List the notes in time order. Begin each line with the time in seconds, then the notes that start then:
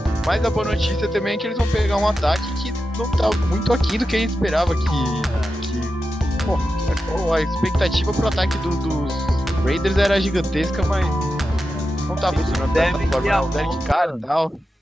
Already playing: G4 C5 D5
0.05 A1 A2 A4, kick, closed hi-hat
0.15 closed hi-hat
0.25 E2 C3 B4, kick, clap
0.34 kick, closed hi-hat
0.44 A2 C5, closed hi-hat
0.53 closed hi-hat
0.63 E3, open hi-hat
0.73 A1 B4, kick
0.82 A4, kick, crash
1.02 C5
1.21 B4
1.40 A4
1.59 C2 G3 C4 E4 C6, kick, crash
1.69 closed hi-hat
1.78 C2 A5, kick, closed hi-hat
1.88 closed hi-hat
1.98 G5, closed hi-hat
2.07 closed hi-hat
2.17 C2, kick, clap, closed hi-hat
2.27 C2 B5, kick
2.36 clap, closed hi-hat
2.46 closed hi-hat
2.55 closed hi-hat
2.65 closed hi-hat
2.75 C6, closed hi-hat
2.94 B5, closed hi-hat
3.04 closed hi-hat
3.13 C2 C6, kick, closed hi-hat
3.23 closed hi-hat
3.32 C2 D6, kick, clap, closed hi-hat
3.42 C2, kick, closed hi-hat
3.51 E6, closed hi-hat
3.61 closed hi-hat
3.71 open hi-hat
3.80 B1 D6, kick
3.90 clap, closed hi-hat
4.00 closed hi-hat
4.09 closed hi-hat
4.19 closed hi-hat
4.28 closed hi-hat
4.48 C6, closed hi-hat
4.57 closed hi-hat
4.67 D2 D3 A3 F4 D6, kick, closed hi-hat
4.77 closed hi-hat
4.86 D3 B5, kick, closed hi-hat
4.96 closed hi-hat
5.05 A5, closed hi-hat
5.15 closed hi-hat
5.25 A2, kick, clap
5.34 D2 C6, kick
5.44 clap, closed hi-hat
5.54 closed hi-hat
5.63 closed hi-hat
5.73 closed hi-hat
5.81 D6, closed hi-hat
6.02 G5, closed hi-hat
6.11 closed hi-hat
6.21 A1 A3 E4 C5 A5, kick, closed hi-hat
6.30 closed hi-hat
6.40 E2 B5, kick, clap
6.50 A1, kick, closed hi-hat
6.59 C6, closed hi-hat
6.69 closed hi-hat
6.79 open hi-hat
6.88 A1 B5, kick
6.98 A5, clap, closed hi-hat
7.07 closed hi-hat
7.17 C6, closed hi-hat
7.27 closed hi-hat
7.36 B5, closed hi-hat
7.55 E2 A5, closed hi-hat
7.65 A1, closed hi-hat
7.74 C2 C3 G3 C4 C6, kick, closed hi-hat
7.84 closed hi-hat
7.94 C2 E3 A5, kick, closed hi-hat
8.04 closed hi-hat
8.13 C3 G5, closed hi-hat
8.23 closed hi-hat
8.32 C2 G3, kick, clap, closed hi-hat
8.42 C2 B5, kick
8.52 C3, clap, closed hi-hat
8.61 closed hi-hat
8.71 closed hi-hat
8.80 closed hi-hat
8.90 C3 C6, closed hi-hat
9.09 C5 B5, closed hi-hat
9.19 closed hi-hat
9.28 C2 C3 C6, kick, closed hi-hat
9.38 closed hi-hat
9.48 C2 E3 D6, kick, clap, closed hi-hat
9.57 C2, kick, closed hi-hat
9.67 C4 E6, closed hi-hat
9.77 closed hi-hat
9.86 G3, open hi-hat
9.96 B1 D6, kick
10.06 clap
10.15 closed hi-hat
10.25 closed hi-hat
10.34 closed hi-hat
10.44 C4, closed hi-hat
10.63 C5 C6, closed hi-hat
10.73 closed hi-hat
10.82 D2 D3 A3 F4 D6, kick, closed hi-hat
10.92 closed hi-hat
11.02 D3 F3 B5, kick, closed hi-hat
11.11 closed hi-hat
11.21 D3 A5, closed hi-hat
11.31 closed hi-hat
11.40 A2 A3, kick, clap, closed hi-hat
11.49 D2 C6, kick
11.59 D3, clap, closed hi-hat
11.69 closed hi-hat
11.79 closed hi-hat
11.88 closed hi-hat
11.97 D3 D6, closed hi-hat
12.17 D5 G5, closed hi-hat
12.27 closed hi-hat
12.36 A1 A2 A3 E4 C5 A5, kick, closed hi-hat
12.46 closed hi-hat
12.55 E2 C3 B5, kick, clap
12.65 A1, kick, closed hi-hat
12.74 A2 C6, closed hi-hat
12.84 closed hi-hat
12.94 E3, open hi-hat
13.03 A1 B5, kick
13.13 A2 A5, clap, closed hi-hat
13.23 closed hi-hat
13.32 C6, closed hi-hat
13.42 closed hi-hat
13.51 A2 B5, closed hi-hat
13.71 E2 C4 A5, closed hi-hat
13.80 A1, closed hi-hat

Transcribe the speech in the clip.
Mas a boa notícia também é que eles vão pegar um ataque que não tá muito aqui do que a gente esperava. Que. É. que pô, é a expectativa pro ataque do, dos Raiders era gigantesca, mas. É. Não tá funcionando dessa forma, não. O Derek Carr e tal.